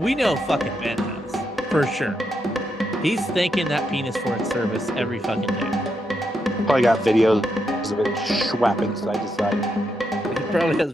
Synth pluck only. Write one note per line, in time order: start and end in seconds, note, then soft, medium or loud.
0.25 0.31 G#3 medium
0.61 0.66 G#3 medium
0.98 1.05 G#3 medium
1.34 1.39 G#3 medium
1.71 1.78 G#3 medium
2.07 2.12 G#3 medium
2.44 2.51 G#3 medium
2.80 2.85 G#3 medium
3.18 3.24 G#3 medium
3.53 3.58 G#3 medium
3.91 3.97 G#3 medium
4.26 4.31 G#3 medium
4.64 4.70 G#3 medium
5.00 5.05 G#3 medium
5.37 5.40 G#3 medium
5.48 5.56 G#3 medium
5.73 5.80 G#3 medium
5.86 5.90 G#4 medium
6.10 6.17 G#3 medium
6.46 6.51 G#3 medium
6.59 6.63 G#3 medium
6.83 6.90 G#3 medium
7.19 7.24 G#3 medium
7.32 7.37 G#3 loud
7.57 7.63 G#3 medium
7.92 7.97 G#3 medium
8.05 8.10 G#3 loud
8.30 8.36 G#3 medium
8.66 8.71 G#3 medium
8.78 8.83 G#3 loud
9.03 9.09 G#3 medium
9.39 9.44 G#3 medium
9.52 9.56 G#3 medium
9.76 9.83 G#3 medium
10.12 10.17 G#3 medium
10.25 10.29 G#3 medium
10.49 10.56 G#3 medium